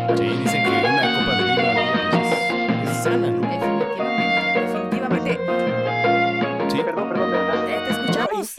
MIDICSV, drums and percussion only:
0, 0, Header, 1, 2, 480
1, 0, Start_track
1, 0, Key_signature, -5, "minor"
1, 0, Tempo, 371978
1, 114, Time_signature, 4, 2, 24, 8
1, 10661, End_track
2, 0, Start_track
2, 0, Title_t, "Drums"
2, 112, Note_on_c, 9, 56, 105
2, 114, Note_on_c, 9, 63, 37
2, 118, Note_on_c, 9, 74, 77
2, 241, Note_off_c, 9, 56, 0
2, 243, Note_off_c, 9, 63, 0
2, 247, Note_off_c, 9, 74, 0
2, 351, Note_on_c, 9, 63, 37
2, 480, Note_off_c, 9, 63, 0
2, 586, Note_on_c, 9, 63, 107
2, 588, Note_on_c, 9, 73, 77
2, 596, Note_on_c, 9, 56, 70
2, 715, Note_off_c, 9, 63, 0
2, 717, Note_off_c, 9, 73, 0
2, 725, Note_off_c, 9, 56, 0
2, 828, Note_on_c, 9, 63, 36
2, 832, Note_on_c, 9, 73, 77
2, 836, Note_on_c, 9, 56, 66
2, 957, Note_off_c, 9, 63, 0
2, 961, Note_off_c, 9, 73, 0
2, 965, Note_off_c, 9, 56, 0
2, 1065, Note_on_c, 9, 74, 81
2, 1071, Note_on_c, 9, 63, 37
2, 1075, Note_on_c, 9, 56, 117
2, 1194, Note_off_c, 9, 74, 0
2, 1200, Note_off_c, 9, 63, 0
2, 1204, Note_off_c, 9, 56, 0
2, 1313, Note_on_c, 9, 63, 37
2, 1443, Note_off_c, 9, 63, 0
2, 1545, Note_on_c, 9, 63, 88
2, 1550, Note_on_c, 9, 73, 72
2, 1553, Note_on_c, 9, 56, 71
2, 1674, Note_off_c, 9, 63, 0
2, 1679, Note_off_c, 9, 73, 0
2, 1682, Note_off_c, 9, 56, 0
2, 1789, Note_on_c, 9, 73, 75
2, 1794, Note_on_c, 9, 56, 74
2, 1918, Note_off_c, 9, 73, 0
2, 1923, Note_off_c, 9, 56, 0
2, 2025, Note_on_c, 9, 56, 104
2, 2028, Note_on_c, 9, 63, 38
2, 2033, Note_on_c, 9, 74, 78
2, 2154, Note_off_c, 9, 56, 0
2, 2157, Note_off_c, 9, 63, 0
2, 2162, Note_off_c, 9, 74, 0
2, 2269, Note_on_c, 9, 63, 37
2, 2398, Note_off_c, 9, 63, 0
2, 2504, Note_on_c, 9, 63, 106
2, 2510, Note_on_c, 9, 73, 80
2, 2513, Note_on_c, 9, 56, 70
2, 2633, Note_off_c, 9, 63, 0
2, 2639, Note_off_c, 9, 73, 0
2, 2642, Note_off_c, 9, 56, 0
2, 2740, Note_on_c, 9, 63, 98
2, 2740, Note_on_c, 9, 64, 89
2, 2749, Note_on_c, 9, 60, 98
2, 2755, Note_on_c, 9, 73, 72
2, 2869, Note_off_c, 9, 63, 0
2, 2869, Note_off_c, 9, 64, 0
2, 2878, Note_off_c, 9, 60, 0
2, 2884, Note_off_c, 9, 73, 0
2, 2981, Note_on_c, 9, 63, 36
2, 2987, Note_on_c, 9, 56, 117
2, 2987, Note_on_c, 9, 60, 117
2, 2991, Note_on_c, 9, 74, 74
2, 3110, Note_off_c, 9, 63, 0
2, 3116, Note_off_c, 9, 56, 0
2, 3116, Note_off_c, 9, 60, 0
2, 3120, Note_off_c, 9, 74, 0
2, 3220, Note_on_c, 9, 63, 38
2, 3224, Note_on_c, 9, 60, 73
2, 3349, Note_off_c, 9, 63, 0
2, 3353, Note_off_c, 9, 60, 0
2, 3460, Note_on_c, 9, 63, 82
2, 3465, Note_on_c, 9, 56, 69
2, 3465, Note_on_c, 9, 61, 96
2, 3471, Note_on_c, 9, 73, 73
2, 3589, Note_off_c, 9, 63, 0
2, 3594, Note_off_c, 9, 56, 0
2, 3594, Note_off_c, 9, 61, 0
2, 3600, Note_off_c, 9, 73, 0
2, 3699, Note_on_c, 9, 61, 81
2, 3705, Note_on_c, 9, 73, 76
2, 3828, Note_off_c, 9, 61, 0
2, 3834, Note_off_c, 9, 73, 0
2, 3939, Note_on_c, 9, 63, 37
2, 3941, Note_on_c, 9, 56, 109
2, 4068, Note_off_c, 9, 63, 0
2, 4070, Note_off_c, 9, 56, 0
2, 4184, Note_on_c, 9, 63, 34
2, 4313, Note_off_c, 9, 63, 0
2, 4420, Note_on_c, 9, 63, 98
2, 4426, Note_on_c, 9, 56, 68
2, 4549, Note_off_c, 9, 63, 0
2, 4555, Note_off_c, 9, 56, 0
2, 4665, Note_on_c, 9, 63, 34
2, 4673, Note_on_c, 9, 56, 66
2, 4794, Note_off_c, 9, 63, 0
2, 4802, Note_off_c, 9, 56, 0
2, 4908, Note_on_c, 9, 63, 36
2, 4910, Note_on_c, 9, 56, 109
2, 5037, Note_off_c, 9, 63, 0
2, 5039, Note_off_c, 9, 56, 0
2, 5152, Note_on_c, 9, 63, 38
2, 5281, Note_off_c, 9, 63, 0
2, 5389, Note_on_c, 9, 63, 79
2, 5395, Note_on_c, 9, 56, 67
2, 5519, Note_off_c, 9, 63, 0
2, 5524, Note_off_c, 9, 56, 0
2, 5632, Note_on_c, 9, 63, 36
2, 5637, Note_on_c, 9, 56, 73
2, 5761, Note_off_c, 9, 63, 0
2, 5766, Note_off_c, 9, 56, 0
2, 5875, Note_on_c, 9, 56, 97
2, 5875, Note_on_c, 9, 63, 36
2, 6004, Note_off_c, 9, 56, 0
2, 6004, Note_off_c, 9, 63, 0
2, 6114, Note_on_c, 9, 63, 34
2, 6243, Note_off_c, 9, 63, 0
2, 6348, Note_on_c, 9, 63, 100
2, 6353, Note_on_c, 9, 56, 68
2, 6477, Note_off_c, 9, 63, 0
2, 6482, Note_off_c, 9, 56, 0
2, 6590, Note_on_c, 9, 63, 93
2, 6590, Note_on_c, 9, 64, 84
2, 6719, Note_off_c, 9, 63, 0
2, 6719, Note_off_c, 9, 64, 0
2, 6831, Note_on_c, 9, 63, 35
2, 6831, Note_on_c, 9, 64, 70
2, 6832, Note_on_c, 9, 56, 112
2, 6960, Note_off_c, 9, 63, 0
2, 6960, Note_off_c, 9, 64, 0
2, 6961, Note_off_c, 9, 56, 0
2, 7073, Note_on_c, 9, 63, 35
2, 7202, Note_off_c, 9, 63, 0
2, 7308, Note_on_c, 9, 63, 80
2, 7317, Note_on_c, 9, 56, 71
2, 7437, Note_off_c, 9, 63, 0
2, 7446, Note_off_c, 9, 56, 0
2, 7793, Note_on_c, 9, 63, 38
2, 7794, Note_on_c, 9, 56, 105
2, 7922, Note_off_c, 9, 63, 0
2, 7923, Note_off_c, 9, 56, 0
2, 8034, Note_on_c, 9, 63, 36
2, 8163, Note_off_c, 9, 63, 0
2, 8272, Note_on_c, 9, 63, 98
2, 8273, Note_on_c, 9, 56, 69
2, 8401, Note_off_c, 9, 63, 0
2, 8402, Note_off_c, 9, 56, 0
2, 8515, Note_on_c, 9, 56, 67
2, 8644, Note_off_c, 9, 56, 0
2, 8752, Note_on_c, 9, 63, 37
2, 8754, Note_on_c, 9, 56, 106
2, 8881, Note_off_c, 9, 63, 0
2, 8883, Note_off_c, 9, 56, 0
2, 8990, Note_on_c, 9, 63, 36
2, 9119, Note_off_c, 9, 63, 0
2, 9229, Note_on_c, 9, 63, 80
2, 9233, Note_on_c, 9, 56, 65
2, 9358, Note_off_c, 9, 63, 0
2, 9362, Note_off_c, 9, 56, 0
2, 9472, Note_on_c, 9, 63, 38
2, 9479, Note_on_c, 9, 56, 70
2, 9601, Note_off_c, 9, 63, 0
2, 9608, Note_off_c, 9, 56, 0
2, 9715, Note_on_c, 9, 63, 37
2, 9716, Note_on_c, 9, 56, 110
2, 9844, Note_off_c, 9, 63, 0
2, 9845, Note_off_c, 9, 56, 0
2, 9954, Note_on_c, 9, 63, 34
2, 10083, Note_off_c, 9, 63, 0
2, 10192, Note_on_c, 9, 63, 102
2, 10200, Note_on_c, 9, 56, 70
2, 10321, Note_off_c, 9, 63, 0
2, 10329, Note_off_c, 9, 56, 0
2, 10430, Note_on_c, 9, 63, 96
2, 10430, Note_on_c, 9, 64, 81
2, 10559, Note_off_c, 9, 63, 0
2, 10559, Note_off_c, 9, 64, 0
2, 10661, End_track
0, 0, End_of_file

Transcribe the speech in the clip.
Sí, dicen que una copa de vino al día pues es, es Defin sana, ¿no? Definitivamente, definitivamente. Pues, sí. Perdón, perdón, ¿verdad? Te, te escuchamos.